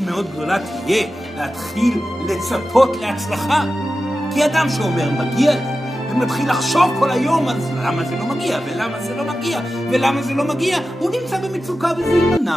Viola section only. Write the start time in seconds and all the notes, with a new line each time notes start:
0.00 A3 D4
0.39 A#3
0.77 C4
1.17 A3
1.58 A3 C4
1.96 G3
2.34 A3 F4
3.06 A#3 D4
3.43 G3
3.79 C4 D4
4.52 A#3 E4
5.23 G4
5.58 D4
5.94 A3 E4
6.65 G3 E4
7.36 A3 F4
8.10 A3
8.86 A#3 G4
9.61 F4
10.40 G3 E4
11.22 G3
11.62 A3
12.01 D4 F4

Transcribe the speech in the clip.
מאוד גדולה תהיה להתחיל לצפות להצלחה. כי אדם שאומר מגיע לי, ומתחיל לחשוב כל היום על למה זה לא מגיע, ולמה זה לא מגיע, ולמה זה לא מגיע, הוא נמצא במצוקה וזה יימנע